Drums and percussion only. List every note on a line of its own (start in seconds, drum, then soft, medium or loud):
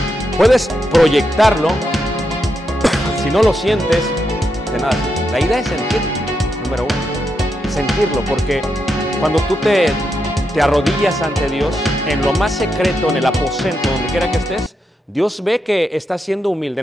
0.08 closed hi-hat soft
0.20 closed hi-hat medium
0.33 closed hi-hat soft
0.45 kick loud
0.45 closed hi-hat loud
0.58 closed hi-hat soft
0.70 closed hi-hat medium
0.82 closed hi-hat soft
0.95 kick loud
0.95 snare loud
0.95 closed hi-hat loud
1.07 closed hi-hat soft
1.20 closed hi-hat medium
1.32 closed hi-hat soft
1.44 kick loud
1.44 closed hi-hat medium
1.57 closed hi-hat soft
1.69 snare medium
1.82 closed hi-hat soft
1.94 kick loud
1.94 snare loud
1.94 closed hi-hat medium
2.06 closed hi-hat soft
2.19 closed hi-hat medium
2.31 closed hi-hat soft
2.44 kick loud
2.44 closed hi-hat medium
2.56 closed hi-hat soft
2.68 closed hi-hat medium
2.81 closed hi-hat soft
2.93 kick loud
2.93 snare loud
2.93 closed hi-hat medium
3.06 closed hi-hat soft
3.18 closed hi-hat medium
3.30 closed hi-hat soft
3.43 kick loud
3.43 closed hi-hat medium
3.55 closed hi-hat soft
3.68 snare medium
3.80 closed hi-hat soft
3.92 kick loud
3.92 snare loud
3.92 closed hi-hat medium
4.05 closed hi-hat soft
4.17 closed hi-hat medium
4.30 closed hi-hat soft
4.42 kick loud
4.42 closed hi-hat medium
4.54 closed hi-hat soft
4.67 closed hi-hat medium
4.79 closed hi-hat soft
4.91 kick loud
4.91 snare loud
4.91 closed hi-hat medium
5.04 closed hi-hat soft
5.16 closed hi-hat medium
5.29 closed hi-hat soft
5.41 kick loud
5.41 closed hi-hat medium
5.53 closed hi-hat soft
5.66 snare medium
5.78 closed hi-hat soft
5.90 kick loud
5.90 snare loud
5.90 closed hi-hat medium
6.03 closed hi-hat soft
6.15 closed hi-hat medium
6.28 closed hi-hat soft
6.40 kick loud
6.40 closed hi-hat medium
6.52 closed hi-hat soft
6.65 closed hi-hat medium
6.77 closed hi-hat soft
6.90 kick loud
6.90 snare loud
6.90 closed hi-hat medium
7.02 closed hi-hat soft
7.15 closed hi-hat medium
7.27 closed hi-hat soft
7.39 kick loud
7.39 closed hi-hat medium
7.52 closed hi-hat soft
7.64 snare medium
7.77 closed hi-hat soft
7.89 kick loud
7.89 snare loud
7.89 closed hi-hat medium
8.01 closed hi-hat soft
8.14 closed hi-hat medium
8.26 closed hi-hat soft
8.39 kick loud
8.39 closed hi-hat medium
8.51 closed hi-hat soft
8.63 closed hi-hat medium
8.76 closed hi-hat soft
8.88 kick loud
8.88 snare loud
8.88 closed hi-hat medium
9.01 closed hi-hat soft
9.13 closed hi-hat medium
9.25 closed hi-hat soft
9.38 kick loud
9.38 closed hi-hat medium
9.50 closed hi-hat soft
9.63 snare medium
9.75 closed hi-hat soft
9.87 kick loud
9.87 snare loud
9.87 closed hi-hat medium
10.00 closed hi-hat soft
10.12 closed hi-hat medium
10.24 closed hi-hat soft
10.37 kick loud
10.37 closed hi-hat medium
10.49 closed hi-hat soft
10.62 closed hi-hat medium
10.74 closed hi-hat soft
10.86 kick loud
10.86 snare loud
10.86 closed hi-hat medium
10.99 closed hi-hat soft
11.11 closed hi-hat medium
11.24 closed hi-hat soft
11.36 kick loud
11.36 closed hi-hat medium
11.48 closed hi-hat soft
11.61 snare medium
11.73 closed hi-hat soft
11.86 kick loud
11.86 snare loud
11.86 closed hi-hat medium
11.98 closed hi-hat soft
12.10 closed hi-hat medium
12.23 closed hi-hat soft
12.35 kick loud
12.35 closed hi-hat medium
12.47 closed hi-hat soft
12.60 closed hi-hat medium
12.72 closed hi-hat soft
12.85 kick loud
12.85 snare loud
12.85 closed hi-hat medium
12.97 closed hi-hat soft
13.09 closed hi-hat medium
13.22 closed hi-hat soft
13.34 kick loud
13.34 closed hi-hat medium
13.47 closed hi-hat soft
13.59 snare medium
13.59 closed hi-hat soft
13.72 closed hi-hat soft
13.84 kick loud
13.84 snare loud
13.84 closed hi-hat medium
13.96 closed hi-hat soft
14.09 closed hi-hat medium
14.21 closed hi-hat soft
14.33 kick loud
14.33 closed hi-hat medium
14.46 closed hi-hat soft
14.58 closed hi-hat medium